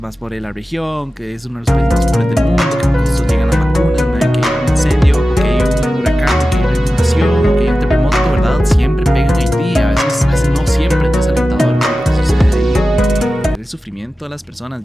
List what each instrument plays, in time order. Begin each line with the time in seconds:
1.67 808-style bass A#1, analog synth pad A#2 C#3 F4, synth pluck C#3, felt piano A#4, soft synth lead F5, closed hi-hat
1.90 808-style bass A#1, synth pluck F3, felt piano B4, closed hi-hat
1.96 closed hi-hat
2.02 closed hi-hat
2.08 closed hi-hat
2.13 synth pluck A#2, felt piano A#4, closed hi-hat
2.37 808-style bass A#1, synth pluck C#4, felt piano D#5, closed hi-hat
2.59 felt piano C#5, synth pluck C#5, clap, closed hi-hat
2.71 closed hi-hat
2.83 808-style bass A#1, synth pluck C#3, closed hi-hat
2.94 felt piano B4
3.06 closed hi-hat
3.17 closed hi-hat
3.29 808-style bass B1, felt piano A#4, soft synth lead C#5, closed hi-hat
3.52 synth pluck D#3, analog synth pad D#3 B3 F#4, felt piano B4, soft synth lead B4, closed hi-hat
3.75 synth pluck F#3, felt piano C#5, closed hi-hat
3.98 synth pluck B3, felt piano B4, closed hi-hat
4.21 808-style bass B2, synth pluck D#4, felt piano D#5, closed hi-hat
4.44 felt piano C#5, synth pluck D#5, clap, closed hi-hat
4.67 808-style bass B1, synth pluck D#3, closed hi-hat
4.79 felt piano B4
4.90 808-style bass B1, felt piano G#4, closed hi-hat
5.02 kick
5.14 felt piano F#4, soft synth lead B4, closed hi-hat
5.37 808-style bass G#1, analog synth pad B2 G#3 F#4, synth pluck F#3, felt piano G#4, soft synth lead D#5, closed hi-hat
5.60 808-style bass G#1, synth pluck G#3, felt piano B4, closed hi-hat
5.66 closed hi-hat
5.71 closed hi-hat
5.77 closed hi-hat
5.83 synth pluck B3, felt piano A#4, closed hi-hat
6.06 808-style bass G#1, synth pluck D#4, felt piano D#5, closed hi-hat
6.29 808-style bass D#2, synth pluck F#4, felt piano C#5, clap, closed hi-hat
6.40 closed hi-hat
6.52 808-style bass G#1, synth pluck F#3, closed hi-hat
6.64 felt piano B4
6.75 closed hi-hat
6.87 closed hi-hat
6.98 808-style bass D#2, felt piano A#4, soft synth lead B4, closed hi-hat
7.21 synth pluck F#3, soft synth lead G#4, felt piano G#4
7.44 808-style bass G#1, synth pluck G#3, felt piano C#5
7.67 synth pluck B3, felt piano B4
7.90 808-style bass G#1, synth pluck D#4, felt piano D#5
8.13 synth pluck F#4, felt piano C#5, clap
8.37 808-style bass G#1, synth pluck F#3
8.48 felt piano B4
8.60 808-style bass G#1, felt piano G#4
8.71 kick
8.83 felt piano F#4
9.06 808-style bass A#1, analog synth pad A#2 C#3 F4, synth pluck C#3, felt piano A#4, soft synth lead F5, closed hi-hat
9.29 808-style bass A#1, synth pluck F3, felt piano B4, closed hi-hat
9.35 closed hi-hat
9.40 closed hi-hat
9.46 closed hi-hat
9.52 synth pluck A#2, felt piano A#4, closed hi-hat
9.75 808-style bass A#1, synth pluck C#4, felt piano D#5, closed hi-hat
9.98 felt piano C#5, synth pluck C#5, clap, closed hi-hat
10.10 closed hi-hat
10.21 808-style bass A#1, synth pluck C#3, closed hi-hat
10.33 felt piano B4
10.44 closed hi-hat
10.56 closed hi-hat
10.67 808-style bass B1, felt piano A#4, soft synth lead C#5, closed hi-hat
10.90 synth pluck D#3, analog synth pad D#3 B3 F#4, felt piano B4, soft synth lead B4, closed hi-hat
11.13 synth pluck F#3, felt piano C#5, closed hi-hat
11.36 synth pluck B3, felt piano B4, closed hi-hat
11.59 808-style bass B2, synth pluck D#4, felt piano D#5, closed hi-hat
11.83 felt piano C#5, synth pluck D#5, clap, closed hi-hat
12.06 808-style bass B1, synth pluck D#3, closed hi-hat
12.17 felt piano B4
12.29 808-style bass B1, felt piano G#4, closed hi-hat
12.40 kick
12.52 felt piano F#4, soft synth lead B4, closed hi-hat
12.75 808-style bass G#1, analog synth pad B2 G#3, synth pluck F#3, felt piano G#4, soft synth lead D#5, closed hi-hat
12.98 808-style bass G#1, synth pluck G#3, felt piano B4, closed hi-hat
13.04 closed hi-hat
13.10 closed hi-hat
13.15 closed hi-hat
13.21 synth pluck B3, felt piano A#4, closed hi-hat
13.44 808-style bass G#1, synth pluck D#4, felt piano D#5, closed hi-hat